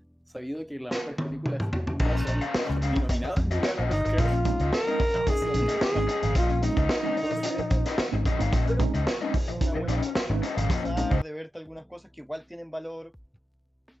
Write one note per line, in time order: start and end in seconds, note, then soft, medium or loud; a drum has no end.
0.91 snare medium
1.18 high tom medium
1.46 mid tom medium
1.60 mid tom medium
1.73 floor tom medium
1.87 floor tom medium
2.00 2.21 A#1 loud
2.00 2.18 C#4 medium
2.00 2.14 G#4 medium
2.00 2.14 C5 medium
2.00 2.13 D#5 medium
2.00 kick loud
2.00 crash medium
2.15 muted overdriven electric guitar stroke soft
2.27 2.39 A#1 medium
2.27 muted overdriven electric guitar stroke soft
2.27 closed hi-hat medium
2.41 2.54 C#4 soft
2.41 2.54 G#4 soft
2.41 2.55 C5 soft
2.41 2.55 F5 medium
2.41 closed hi-hat soft
2.54 2.73 C#4 medium
2.54 2.69 G#4 medium
2.54 2.69 C5 medium
2.54 2.68 D#5 medium
2.54 muted fingered electric bass stroke soft
2.54 snare loud
2.69 2.91 C#2 medium
2.69 muted overdriven electric guitar stroke soft
2.82 2.96 C#4 soft
2.82 2.96 G#4 medium
2.82 2.96 C5 medium
2.82 2.96 F5 medium
2.82 closed hi-hat medium
2.96 muted overdriven electric guitar stroke soft
2.96 kick medium
2.96 closed hi-hat soft
3.09 muted overdriven electric guitar stroke soft
3.09 kick loud
3.09 closed hi-hat loud
3.24 muted fingered electric bass stroke soft
3.24 muted overdriven electric guitar stroke soft
3.24 closed hi-hat soft
3.36 3.58 F2 medium
3.36 kick medium
3.36 closed hi-hat medium
3.51 3.63 C#4 medium
3.51 3.63 G#4 medium
3.51 3.64 C5 medium
3.51 3.64 D#5 medium
3.51 closed hi-hat medium
3.63 muted overdriven electric guitar stroke soft
3.63 snare loud
3.78 3.88 A#1 medium
3.78 3.90 C#4 medium
3.78 3.90 G#4 medium
3.78 3.90 C5 medium
3.78 3.91 D#5 medium
3.91 4.02 G1 medium
3.91 4.20 D#4 medium
3.91 muted overdriven electric guitar stroke soft
3.91 closed hi-hat medium
4.05 4.16 G#1 medium
4.05 muted overdriven electric guitar stroke soft
4.05 closed hi-hat medium
4.18 4.51 A#1 loud
4.18 4.33 A#2 medium
4.18 4.33 F3 medium
4.18 4.36 C#4 medium
4.18 4.73 F4 medium
4.18 4.32 G#4 loud
4.18 4.32 C5 medium
4.18 4.31 D#5 loud
4.18 kick loud
4.18 closed hi-hat loud
4.33 muted overdriven electric guitar stroke soft
4.33 closed hi-hat soft
4.45 4.60 G#3 medium
4.45 4.60 C4 medium
4.45 4.59 C#4 medium
4.45 4.59 D#4 loud
4.45 muted overdriven electric guitar stroke soft
4.45 kick medium
4.45 closed hi-hat medium
4.60 4.70 C#2 medium
4.60 4.65 C#4 soft
4.60 4.71 C#4 soft
4.60 4.65 D#4 soft
4.60 4.72 G#4 soft
4.60 4.72 C5 medium
4.60 4.72 D#5 medium
4.60 closed hi-hat soft
4.72 5.30 A#4 medium
4.72 muted overdriven electric guitar stroke soft
4.72 snare loud
4.87 5.00 G#3 medium
4.87 5.00 C4 medium
4.87 5.00 C#4 medium
4.87 5.00 D#4 medium
4.87 5.00 G#4 medium
4.87 5.00 C5 medium
4.87 5.01 D#5 medium
4.87 closed hi-hat soft
5.00 muted overdriven electric guitar stroke soft
5.00 kick medium
5.00 open hi-hat medium
5.14 5.27 A#2 medium
5.14 5.27 F3 medium
5.14 muted overdriven electric guitar stroke soft
5.14 closed hi-hat medium
5.27 5.42 C#4 medium
5.27 5.42 D#4 medium
5.27 5.82 G#4 loud
5.27 muted overdriven electric guitar stroke soft
5.27 kick medium
5.27 closed hi-hat medium
5.41 5.54 A#2 medium
5.41 5.55 F3 medium
5.41 muted fingered electric bass stroke soft
5.41 muted overdriven electric guitar stroke soft
5.54 5.65 A#1 medium
5.54 5.69 C#4 medium
5.54 5.69 D#4 medium
5.54 closed hi-hat medium
5.68 5.81 C#4 medium
5.68 5.81 G#4 medium
5.68 5.81 C5 medium
5.68 5.81 D#5 medium
5.68 closed hi-hat medium
5.81 6.33 G#4 medium
5.81 muted fingered electric bass stroke soft
5.81 muted overdriven electric guitar stroke soft
5.81 snare loud
5.95 6.06 G#1 medium
5.95 6.09 G#3 medium
5.95 6.09 C4 medium
5.95 6.09 C#4 medium
5.95 6.09 D#4 medium
5.95 muted overdriven electric guitar stroke medium
5.95 closed hi-hat soft
6.07 6.22 C#4 medium
6.07 6.22 G#4 medium
6.07 6.22 C5 medium
6.07 6.22 D#5 medium
6.07 closed hi-hat medium
6.22 6.33 G#1 medium
6.22 6.34 A#2 medium
6.22 6.34 F3 medium
6.22 6.34 C#4 medium
6.22 6.35 G#4 medium
6.22 6.35 C5 medium
6.22 6.36 F5 medium
6.22 closed hi-hat medium
6.35 6.68 A#1 loud
6.35 6.50 A#2 medium
6.35 6.50 F3 medium
6.35 6.53 C#4 medium
6.35 6.62 F4 medium
6.35 6.50 G#4 loud
6.35 6.49 C5 loud
6.35 6.50 D#5 loud
6.35 kick loud
6.35 closed hi-hat loud
6.50 muted overdriven electric guitar stroke soft
6.50 closed hi-hat soft
6.62 6.77 G#3 medium
6.62 6.77 C4 medium
6.62 6.75 C#4 medium
6.62 6.75 D#4 medium
6.62 8.22 D#4 medium
6.62 muted overdriven electric guitar stroke soft
6.62 closed hi-hat medium
6.76 6.87 C#2 loud
6.76 6.81 C#4 soft
6.76 6.89 C#4 soft
6.76 6.81 D#4 soft
6.76 6.90 G#4 medium
6.76 6.90 C5 medium
6.76 6.90 D#5 medium
6.76 kick medium
6.76 closed hi-hat soft
6.89 muted overdriven electric guitar stroke soft
6.89 snare loud
7.03 7.17 G#3 medium
7.03 7.17 C4 medium
7.03 7.17 C#4 medium
7.03 7.16 C#4 medium
7.03 7.17 D#4 medium
7.03 7.16 G#4 medium
7.03 7.16 C5 medium
7.03 7.17 D#5 medium
7.17 muted overdriven electric guitar stroke soft
7.17 open hi-hat medium
7.31 7.44 A#2 medium
7.31 7.44 F3 medium
7.31 muted overdriven electric guitar stroke soft
7.31 closed hi-hat medium
7.43 7.58 C#4 medium
7.43 7.59 D#4 medium
7.43 muted overdriven electric guitar stroke medium
7.43 closed hi-hat loud
7.58 7.71 A#2 medium
7.58 7.71 F3 medium
7.58 muted fingered electric bass stroke soft
7.58 muted overdriven electric guitar stroke soft
7.58 closed hi-hat soft
7.70 7.82 A#1 medium
7.70 7.86 C#4 medium
7.70 7.86 D#4 medium
7.70 kick medium
7.70 closed hi-hat medium
7.86 7.98 C#4 medium
7.86 7.98 G#4 medium
7.86 7.99 C5 medium
7.86 7.99 D#5 medium
7.86 snare soft
7.86 closed hi-hat medium
7.98 muted fingered electric bass stroke soft
7.98 muted overdriven electric guitar stroke soft
7.98 snare loud
8.12 8.23 G#1 medium
8.12 8.26 G#3 medium
8.12 8.26 C4 medium
8.12 8.26 C#4 medium
8.12 8.26 D#4 medium
8.12 muted overdriven electric guitar stroke soft
8.24 8.40 A#2 medium
8.24 8.40 F3 medium
8.24 8.40 C#4 medium
8.24 8.40 G#4 medium
8.24 8.40 C5 medium
8.24 8.41 D#5 medium
8.24 kick medium
8.24 closed hi-hat medium
8.39 8.50 G#1 medium
8.39 8.53 G#3 medium
8.39 8.53 C4 medium
8.39 8.53 C#4 medium
8.39 8.51 C#4 medium
8.39 8.53 D#4 medium
8.39 8.51 G#4 medium
8.39 8.52 C5 medium
8.39 8.53 F5 medium
8.39 closed hi-hat medium
8.52 8.85 A#1 loud
8.52 8.67 A#2 medium
8.52 8.67 F3 medium
8.52 8.70 C#4 medium
8.52 8.66 G#4 medium
8.52 8.66 C5 medium
8.52 8.66 D#5 medium
8.52 kick loud
8.52 closed hi-hat loud
8.67 muted overdriven electric guitar stroke soft
8.67 closed hi-hat soft
8.79 8.94 G#3 loud
8.79 8.94 C4 medium
8.79 8.92 C#4 medium
8.79 8.92 D#4 loud
8.79 muted overdriven electric guitar stroke soft
8.79 kick loud
8.79 closed hi-hat medium
8.93 9.04 C#2 medium
8.93 8.99 C#4 soft
8.93 9.05 C#4 soft
8.93 8.99 D#4 soft
8.93 9.05 G#4 medium
8.93 9.06 C5 medium
8.93 9.06 D#5 medium
8.93 closed hi-hat soft
9.06 muted overdriven electric guitar stroke soft
9.06 snare loud
9.21 9.34 G#3 medium
9.21 9.34 C4 medium
9.21 9.34 C#4 medium
9.21 9.32 C#4 medium
9.21 9.35 D#4 medium
9.21 9.33 G#4 medium
9.21 9.33 C5 medium
9.21 9.33 D#5 loud
9.33 muted overdriven electric guitar stroke soft
9.33 kick loud
9.33 open hi-hat medium
9.48 9.61 A#2 medium
9.48 9.61 F3 medium
9.48 muted overdriven electric guitar stroke soft
9.48 closed hi-hat medium
9.61 9.76 C#4 medium
9.61 9.76 D#4 medium
9.61 kick loud
9.61 closed hi-hat medium
9.75 9.89 A#2 medium
9.75 9.89 F3 medium
9.75 muted fingered electric bass stroke soft
9.75 muted overdriven electric guitar stroke soft
9.88 9.99 A#1 loud
9.88 10.03 C#4 medium
9.88 10.08 C#4 medium
9.88 10.03 D#4 medium
9.88 10.02 G#4 medium
9.88 10.01 C5 medium
9.88 10.01 D#5 medium
9.88 closed hi-hat medium
10.02 muted overdriven electric guitar stroke soft
10.02 closed hi-hat medium
10.15 muted overdriven electric guitar stroke soft
10.15 muted fingered electric bass stroke soft
10.15 snare loud
10.30 10.40 G#1 loud
10.30 10.43 G#3 medium
10.30 10.43 C4 medium
10.30 10.43 C#4 medium
10.30 10.44 D#4 medium
10.30 muted overdriven electric guitar stroke soft
10.42 10.57 C#4 medium
10.42 10.56 G#4 medium
10.42 10.56 C5 medium
10.42 10.56 D#5 medium
10.42 closed hi-hat medium
10.57 10.70 G#1 medium
10.57 10.69 A#2 medium
10.57 10.68 F3 medium
10.57 10.68 C#4 medium
10.57 10.69 G#4 medium
10.57 10.69 C5 medium
10.57 10.70 F5 medium
10.57 closed hi-hat medium
10.69 11.03 A#1 loud
10.69 10.85 A#2 medium
10.69 10.85 F3 medium
10.69 10.88 C#4 medium
10.69 10.84 G#4 medium
10.69 10.84 C5 loud
10.69 10.83 D#5 loud
10.69 kick loud
10.69 closed hi-hat loud
10.84 muted overdriven electric guitar stroke soft
10.84 closed hi-hat soft
10.97 11.12 G#3 medium
10.97 11.12 C4 medium
10.97 11.09 C#4 medium
10.97 11.10 D#4 loud
10.97 muted overdriven electric guitar stroke soft
10.97 closed hi-hat medium
11.11 11.21 C#2 loud
11.11 11.16 C#4 soft
11.11 11.22 C#4 soft
11.11 11.16 D#4 soft
11.11 11.22 G#4 medium
11.11 11.22 C5 medium
11.11 11.22 D#5 medium
11.11 kick medium
11.11 closed hi-hat soft